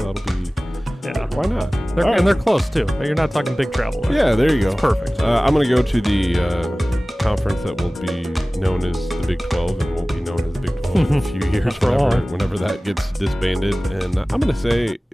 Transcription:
Already playing: E1
0.00 B4, high bongo, shaker
0.16 cross-stick, shaker
0.28 D#1, kick, cross-stick, clap, shaker
0.45 shaker
0.57 E1 E3 B3 D#4 G#4 C#5, kick, high tom, low conga, shaker
0.74 high bongo, shaker
0.86 B4, mid tom, low bongo, low conga, shaker
1.03 E3 B3 D#4 G#4, shaker
1.14 D#1 E5, mid tom, high bongo, shaker
1.31 mid tom, low bongo, shaker
1.44 D#1 C#5, floor tom, shaker
1.61 D#5, floor tom, shaker
1.73 G#1 F#3 B3 D#4 F#4 G#4, kick, low conga, shaker
1.88 shaker
2.01 G#4 C#5, shaker
2.18 B1 F#3 B3 D#4 G#4, cross-stick, shaker
2.31 B4, kick, high bongo, shaker
2.47 D#5, cross-stick, shaker
2.59 G#1, kick, cross-stick, clap, shaker
2.76 mid tom, shaker
2.88 F#3 B3 D#4 G#4 C#5, kick, low conga, shaker
3.05 shaker
3.17 B4, kick, cross-stick, mid tom, low bongo, low conga, shaker
3.33 F#3 B3 D#4 G#4 B4, shaker
3.46 C#5, cross-stick, high bongo, shaker
3.62 B4, low bongo, shaker
3.75 E1 D#5, cross-stick, clap, shaker
3.92 B4, shaker
4.03 F#1 F#3 C#4 E4 F#4 A#4, kick, low conga, shaker
4.19 shaker
4.32 G#4 C#5, shaker
4.49 F#3 C#4 E4 G#4 A#4, cross-stick, shaker
4.61 A#4, kick, high bongo, shaker
4.78 C#5, cross-stick, shaker
4.90 G#1 C#5, kick, shaker
5.07 mid tom, shaker
5.19 F#1 F#3 C#4 E4 G#4 A#4 C#5, kick, low conga, shaker
5.36 shaker
5.48 A#4, kick, cross-stick, mid tom, low bongo, low conga, shaker
5.64 F#3 C#4 E4 A#4, shaker
5.76 F#1 C#5, cross-stick, high bongo, shaker
5.93 low bongo, shaker
6.05 B1 F#3 B3 D#4 A#4 D#5, cross-stick, clap, shaker
6.23 B4, shaker
6.34 F#3 B3 D#4 F#4 A#4, kick, low conga, shaker
6.50 shaker
6.63 G#4 B4, shaker
6.80 A#1 F#3 B3 D#4 G#4 A#4, cross-stick, shaker
6.92 A#4, kick, high bongo, shaker
7.09 C#5, cross-stick, shaker
7.20 B1 C#5, kick, cross-stick, clap, shaker
7.37 mid tom, shaker
7.49 F#3 B3 D#4 A#4 B4 C#5, kick, low conga, shaker
7.67 shaker
7.78 B4, kick, cross-stick, mid tom, low bongo, low conga, shaker
7.95 F#3 B3 D#4 A#4, shaker
8.07 C#5, cross-stick, high bongo, shaker
8.24 A#4, low bongo, shaker
8.36 D#1 D#5, cross-stick, clap, shaker
8.54 A#4 B4, shaker
8.65 E1 E3 B3 D#4 F#4 G#4, kick, low conga, shaker
8.81 shaker
8.94 G#4 B4, open hi-hat, shaker
9.10 E3 B3 D#4 G#4, cross-stick, shaker
9.23 B4, kick, high bongo, shaker
9.40 B4, cross-stick, shaker
9.51 D#1 B4, kick, cross-stick, clap, shaker
9.68 mid tom, shaker
9.80 E1 E3 B3 D#4 G#4 C#5, kick, low conga, shaker
9.97 shaker
10.09 B4, kick, cross-stick, mid tom, low bongo, low conga, shaker
10.26 E3 B3 D#4 G#4, shaker
10.38 D#1 B4, kick, high tom, high bongo, shaker
10.54 mid tom, low bongo, shaker
10.67 D#1 B4 C#5, mid tom, high bongo, shaker
10.84 D#5, floor tom, shaker
10.96 G#1 F#3 B3 D#4 F#4 G#4, kick, low conga, shaker
11.12 shaker
11.25 G#4, shaker
11.41 B1 F#3 B3 D#4 G#4, cross-stick, shaker
11.54 B4, kick, high bongo, shaker
11.71 cross-stick, shaker
11.82 G#1, kick, cross-stick, clap, shaker
11.99 mid tom, shaker
12.11 F#3 B3 D#4 G#4 C#5, kick, low conga, shaker
12.28 shaker
12.40 B4, kick, cross-stick, mid tom, low bongo, low conga, shaker
12.57 F#3 B3 D#4 G#4, shaker
12.68 C#5, cross-stick, high bongo, shaker
12.85 low bongo, shaker
12.97 E1 D#5, cross-stick, clap, shaker
13.15 B4, shaker
13.26 F#1 F#3 C#4 E4 F#4 A#4, kick, low conga, shaker
13.42 shaker
13.55 G#4, shaker
13.72 F#3 C#4 E4 G#4 A#4, cross-stick, shaker
13.84 A#4, kick, high bongo, shaker
14.01 cross-stick, shaker
14.13 G#1, kick, shaker
14.29 mid tom, shaker
14.42 F#1 F#3 C#4 E4 A#4 C#5, kick, low conga, shaker
14.59 shaker
14.71 A#4, kick, cross-stick, mid tom, low bongo, low conga, shaker
14.87 F#3 C#4 E4 A#4, shaker

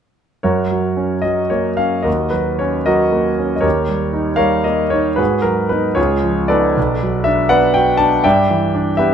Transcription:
0.43 F#2 F#4 A#4 C#5
0.71 F#3
0.97 C#4
1.22 F#3 D#5
1.50 A#3 C#5
1.77 C#4 F5
2.02 D#2 F#4 A#4 D#5
2.30 F#3 B4
2.59 C#4 C#5
2.86 F#3 F#4 A#4 D#5
3.12 A#3
3.39 C#4
3.56 D#5
3.61 D#2 G4 A#4 C#5
3.88 G3
4.13 D#4
4.36 G3 A#4 C#5 F5
4.64 A#3 D#5
4.90 D#4 C#5
5.16 G#2 F#4 G#4 B4
5.42 F#3 A#4
5.69 B3 D#4 B4
5.95 C#2 F4 G#4 C#5
6.23 F3
6.48 B3 D#4 A4 B4 D5
6.77 B1
7.03 F#3
7.24 D4 E5
7.49 B3 B4 D5 F#5
7.74 F#4 G5
7.97 D4 A5
8.24 G2 D5 E5 G5
8.51 E3
8.75 D4
8.97 B3 G4 B4 E5

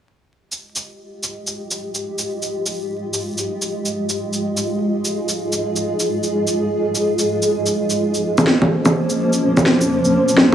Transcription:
0.36 G#3 F4 G4 D#5
0.52 shaker
0.76 shaker
1.23 shaker
1.47 shaker
1.71 shaker
1.95 shaker
2.19 shaker
2.42 shaker
2.66 shaker
3.14 shaker
3.38 shaker
3.62 shaker
3.86 shaker
4.09 shaker
4.17 G#4
4.33 shaker
4.57 shaker
5.05 shaker
5.29 shaker
5.53 shaker
5.76 shaker
6.00 shaker
6.23 shaker
6.47 shaker
6.95 shaker
7.19 shaker
7.43 shaker
7.66 shaker
7.90 shaker
7.99 F3 A#3 C#4 C5
8.14 shaker
8.38 low bongo, shaker
8.47 snare
8.62 low bongo
8.86 low bongo, shaker
9.10 shaker
9.33 shaker
9.57 low bongo, shaker
9.66 snare
9.81 shaker
10.05 shaker
10.29 shaker
10.37 snare

